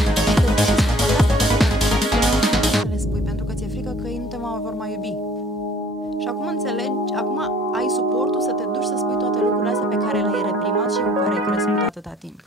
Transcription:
Already playing: G#3 C#4 D#4 G#4 D#5 A#5
0.06 G#1 G#3, closed hi-hat, tambourine
0.16 G#1 G#3 C#5, open hi-hat, ride, tambourine
0.27 G#1 G#3 A#3, closed hi-hat, tambourine
0.37 G#3 A#3, kick, closed hi-hat, ride, tambourine
0.48 G#1 G#3 B4, closed hi-hat, tambourine
0.58 G#2 G#3, open hi-hat, ride, tambourine
0.68 G#1 G#3, closed hi-hat, tambourine
0.78 G#3, kick, snare, closed hi-hat, ride, tambourine
0.89 A#1 A#3 G#4, closed hi-hat, tambourine
0.99 G#1 G#3 A#3, open hi-hat, ride, tambourine
1.08 G#1 G#3 B4, closed hi-hat, tambourine
1.19 G#3, kick, closed hi-hat, ride, tambourine
1.30 G#1 G#3 C#5, closed hi-hat, tambourine
1.40 G#1 G#3, open hi-hat, ride, tambourine
1.50 G#1 A#3 B4, closed hi-hat, tambourine
1.61 G#3 A#3, kick, snare, closed hi-hat, ride, tambourine
1.71 G#1 G#3 G#4, closed hi-hat, tambourine
1.81 G#1 G#3, open hi-hat, ride, tambourine
1.91 G#1 G#3 A#4, closed hi-hat, tambourine
2.02 G#3, closed hi-hat, ride, tambourine
2.12 G#1 A#3 G#4, snare, closed hi-hat, tambourine
2.22 G#1 G#3 B3, open hi-hat, ride, tambourine
2.32 G#1 G#3 A#3, closed hi-hat, tambourine
2.43 G#3 D#4, snare, closed hi-hat, ride, tambourine
2.53 G#1 G#3 B3, snare, closed hi-hat
2.63 A#1 G#3 D#4, open hi-hat, ride, tambourine
2.73 G#2 G#3, snare, closed hi-hat, tambourine
2.84 G#3 D#4, impact
3.00 G#4 G#5
3.76 D#5
6.13 F#4
9.41 D#4 G#4
9.52 G#3
9.58 F#5
9.62 G#3
9.72 B4
9.83 G#3
9.93 G#3
10.03 C#5
10.13 G#3
10.24 G#3
10.34 B4
10.44 G#3
10.54 G#3
10.65 G#3
10.75 G#4
10.85 G#3
10.96 B4
11.06 G#3
11.16 C#5
11.26 G#3
11.37 B4
11.47 G#3
11.57 G#4
11.67 G#3
11.78 A#4

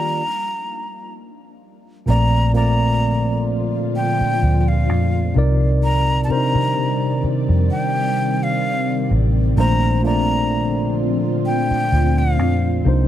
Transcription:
Already playing: D#3 G3 A#3 D4 D#4 F4 G4 D5 A#5
2.06 A#1 A#2 D3 F3 A3 A#3 C4 F4 A#5
2.10 D5
2.53 A#2 A3 A#3 C4 A#5
2.57 D5
3.96 G5
4.21 muted fingered electric bass stroke
4.43 D2
4.61 G5
4.68 F5
4.89 F2
5.34 C2 C3 D#3 G3 C4 D#4 A#4 D5
5.38 D5
5.83 A#5
6.24 C3 A5
6.29 C4 D4 A#4 C5 A#5, muted fingered electric bass stroke
6.36 D#4
6.55 C3
7.24 muted fingered electric bass stroke
7.49 F2
7.71 G5
8.43 F5
9.11 A1
9.56 A#1 A#2 D3 F3 A3 A#3 D4 F4 A#5
9.60 C5
10.03 A#2 A3 A#3 D4 A#5
10.07 D5
11.46 G5
11.71 muted fingered electric bass stroke
11.92 D2
12.18 F5
12.39 F2
12.84 C2 C3 D#3 G3 A#3 D4 D#4
12.88 C5

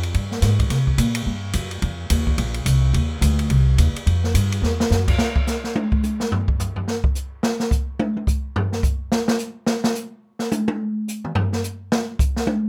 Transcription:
Already playing: F2
0.03 ride
0.14 G2, kick, ride
0.31 snare
0.42 G#2, snare, hi-hat pedal, ride
0.59 kick, ride
0.70 C3, kick, snare, ride
0.87 kick
0.98 A#2, kick, hi-hat pedal, ride
1.15 ride
1.26 G2, kick
1.53 F#2, kick, hi-hat pedal, ride
1.71 ride
1.82 F2, kick, ride
2.10 D#2, kick, hi-hat pedal, ride
2.27 kick
2.38 A#1, kick, ride
2.54 ride
2.66 C2, kick, hi-hat pedal, ride
2.93 D#2, kick, ride
3.21 D2, kick, hi-hat pedal, ride
3.39 ride
3.50 C2, kick, ride
3.78 D#2, kick, hi-hat pedal, ride
3.94 muted upright bass stroke, ride
4.06 F2, kick, ride
4.24 snare
4.34 G2, kick, hi-hat pedal, ride
4.52 ride
4.62 E2, snare
4.80 snare
4.90 F#2, snare, hi-hat pedal
5.08 kick, crash
5.19 snare
5.36 kick
5.47 snare, hi-hat pedal
5.64 snare
5.75 high tom
5.92 kick
6.03 hi-hat pedal, high tom
6.20 snare
6.32 floor tom
6.48 kick
6.59 floor tom, hi-hat pedal
6.76 floor tom
6.88 snare
7.04 kick
7.15 hi-hat pedal
7.43 snare
7.60 snare
7.71 kick, hi-hat pedal
7.99 high tom
8.17 high tom
8.27 kick, hi-hat pedal
8.56 floor tom
8.72 snare
8.83 kick, hi-hat pedal
9.12 snare
9.28 snare
9.38 hi-hat pedal
9.67 snare
9.84 snare
9.95 hi-hat pedal
10.39 snare
10.51 hi-hat pedal, high tom
10.68 high tom
11.08 hi-hat pedal
11.24 mid tom
11.35 floor tom
11.53 snare
11.64 hi-hat pedal
11.92 snare
12.19 kick, hi-hat pedal
12.36 snare
12.47 high tom

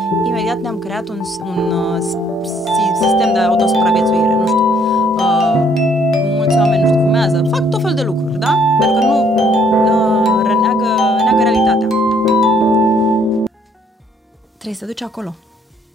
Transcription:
Already playing: G3 F4 A4 D5 A5
0.11 F3 E4 G4 G#4
0.19 A4
1.20 A5
1.42 G5
1.56 F3 E4 G4 A4 A5
1.78 G5
2.14 F5
2.29 D5
2.50 E5
2.65 F5 A5
3.01 A3 G4 B4 C5 D5 G5
3.24 F5
3.58 A3 G4 B4 C5 E5 G5
3.75 A5
3.94 A3 G4 B4 C5 E5
4.47 B5
5.19 G5
5.40 F5
5.54 D3 C4 F4 E5
5.77 E5
6.13 D5
6.47 D3 C4 F4 E5 F5
6.65 E5
6.83 D3 C4 F4 E5
8.46 A5
8.79 A3 G4 B4 C5 D5 G5
9.02 F5
9.36 A3 G4 B4 C5 E5 G5
9.54 A5
9.72 A3 G4 B4 C5 E5
10.26 B5
10.98 G5
11.19 A5
11.31 A3 E4 G4 C5
11.55 G5
11.91 C6
12.24 A3 E4 G4 C5 B5
12.43 A5
12.61 A3 E4 G4 D5

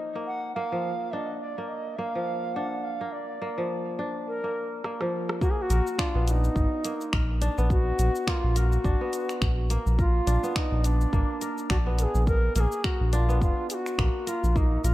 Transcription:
Already playing: F3 A#3 D#4
0.15 A#3
0.27 F#5
0.55 A#3 F5
0.72 F3
1.12 D4 D#5
1.40 D5
1.58 A#3
1.69 D#5
1.97 A#3 F5
2.15 F3
2.54 D4 F#5
2.84 F5
3.01 A#3
3.12 D5
3.42 A#3
3.58 F3
3.99 D4
4.27 A#4
4.44 A#3
4.84 A#3, cross-stick
5.01 F3, cross-stick
5.29 cross-stick
5.41 A#3 F#4, kick, shaker
5.50 G#4
5.58 G#4
5.62 F#4
5.70 A#1 A#4, closed hi-hat, shaker
5.87 shaker
5.99 D4 F4, finger snap, kick, shaker
6.15 A#1 B3
6.27 D#4 F4, closed hi-hat, shaker
6.44 shaker
6.56 G#1, kick, shaker
6.85 A#3, closed hi-hat, shaker
7.01 shaker
7.13 A#1 A#4, finger snap, kick, shaker
7.42 D4, closed hi-hat, shaker
7.58 A#1 B3, shaker
7.70 F#4, kick, shaker
7.99 A#1, closed hi-hat, shaker
8.16 shaker
8.27 A#3 F4, finger snap, kick, shaker
8.44 A#1
8.56 F#4 A#4, closed hi-hat, shaker
8.72 shaker
8.84 G#1 D4, kick, shaker
9.01 B3
9.13 closed hi-hat, shaker
9.29 finger snap, shaker
9.41 A#1, finger snap, kick, shaker
9.70 A#3, closed hi-hat, shaker
9.86 A#1, shaker
9.99 F4 A#4, kick, shaker
10.27 A#1 D4, closed hi-hat, shaker
10.43 B3, shaker
10.56 D#4, finger snap, kick, shaker
10.72 A#1
10.84 D4, closed hi-hat, shaker
11.01 shaker
11.13 G#1 A#3, kick, shaker
11.41 A#4, closed hi-hat, shaker
11.58 shaker
11.70 A#1 D4 F#4, finger snap, kick, shaker
11.86 B3
11.99 A#4, closed hi-hat, shaker
12.03 G#4
12.15 A#1, shaker
12.27 A#4, kick, shaker
12.56 A#1 A#3 A#4, closed hi-hat, shaker
12.60 G#4
12.72 shaker
12.84 F#4 A#4, finger snap, kick, shaker
13.01 A#1
13.13 D4 F4, closed hi-hat, shaker
13.29 B3, shaker
13.41 F1 F4, kick, shaker
13.70 G#4, closed hi-hat, shaker
13.74 F#4
13.86 finger snap, shaker
13.98 A#1 A#3, finger snap, kick, shaker
14.27 F4 A#4, closed hi-hat, shaker
14.44 A#1, shaker
14.56 A#3 D#4, kick, shaker
14.84 A#1 F4 A#4, closed hi-hat, shaker

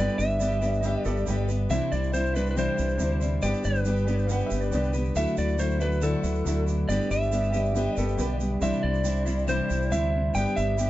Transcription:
Already playing: G2 D3 D5
0.00 G3 B3 D4 G4 B4
0.18 G1 G3 B3 D4 G4 E5, shaker
0.29 shaker
0.40 G3 B3 D4 G4 B4, shaker
0.61 G2 D3 G3 B3 D4 G4 B4, shaker
0.73 shaker
0.81 G3 B3 D#5, shaker
0.85 D4 G4 B4 E5
1.03 G1 B3 D4 G4 A4 D5, shaker
1.08 G3
1.16 shaker
1.27 G1 G2 D3 G3 B3 D4 G4 B4, shaker
1.48 B3 D4 G4 B4, shaker
1.52 G3
1.69 C2 C3 E3 G3 C4 D4 C5 E5, shaker
1.74 E4
1.92 C2 C4 D4 E4 D5, shaker
2.03 shaker
2.13 G3 C4 D4 E4 C5, shaker
2.25 shaker
2.33 C3 G3 C4 D4 E4 B4 C5, shaker
2.46 shaker
2.51 G3 B4
2.56 C3 E3 C4 D4 E4 C5, shaker
2.76 C2 C4 D4 E4, shaker
2.89 shaker
2.97 D2 C3 G3 C4 D4 E4, shaker
3.02 C5
3.20 G3 C4 D4 E4 C5, shaker
3.42 G1 G2 D3 G3 B3 D4 G4 B4 D5, shaker
3.54 shaker
3.63 G1 G3 B3 D4 G4 B4, shaker
3.75 shaker
3.84 G3 B3 D4 G4 B4, shaker
3.96 shaker
4.07 G2 D3 G3 B3 D4 G4 B4, shaker
4.18 shaker
4.26 G3 B3 F5, shaker
4.31 D4 G4 B4 F#5
4.40 shaker
4.46 G4 E5
4.50 G1 G3 B3 D4, shaker
4.61 D5
4.70 C2 G2 D3 G3 B3 C#5, shaker
4.74 D4 G4 B4 D5
4.83 shaker
4.93 G3 B3 D4 G4 B4, shaker
5.05 shaker
5.15 D2 D3 F#3 A3 D4 E4 F#4 A4 E5, shaker
5.37 D2 A3 D4 E4 D5, shaker
5.48 shaker
5.58 F#3 A3 D4 E4 F#4 A4 C5, shaker
5.79 D3 F#3 A3 D4 E4 F#4 A4 B4, shaker
5.84 E4
5.92 shaker
6.01 D3 F#3 A3 D4 E4 F#4 A4, shaker
6.23 D2 A3 D4 E4, shaker
6.35 shaker
6.45 D2 D3 F#3 A3 D4 F#4 A4, shaker
6.49 E4
6.66 A3 D4 E4, shaker
6.88 G1 G2 D3 G3 B3 D4 G4 D5, shaker
6.92 B4
7.10 G1 G3 B3 D4 G4 E5, shaker
7.31 G3 B3 D4 G4 B4, shaker
7.53 G2 D3 G3 B3 D4 G4 B4, shaker
7.65 shaker
7.72 G3 B3 D4 F#4, shaker
7.76 G4 B4
7.96 G1 G3 B3 D4 G4 A4 D5, shaker
8.16 B1 G2 D3 G3 B3 D4 G4 B4, shaker
8.21 B4
8.38 G3 B3 D4 G4, shaker
8.59 C2 C3 E3 G3 C4 D4 E4 E5, shaker
8.63 C5
8.82 C2 C4 D4 E4 D5
8.94 shaker
9.04 G3 C4 D4 E4 C5, shaker
9.16 shaker
9.25 C3 G3 C4 D4 E4 C5, shaker
9.47 C3 E3 G3 C4 D4 E4 C5, shaker
9.69 C2 C4 D4 E4, shaker
9.81 shaker
9.90 D2 C3 G3 C4 D4 E4 C5 E5, shaker
10.13 C4 D4 E4
10.34 G1 G2 D3 G3 B3 D4 G4 B4 G5, shaker
10.56 G1 G3 B3 D4 G4 E5, shaker
10.77 G3 B3 D4 B4, shaker
10.81 G4

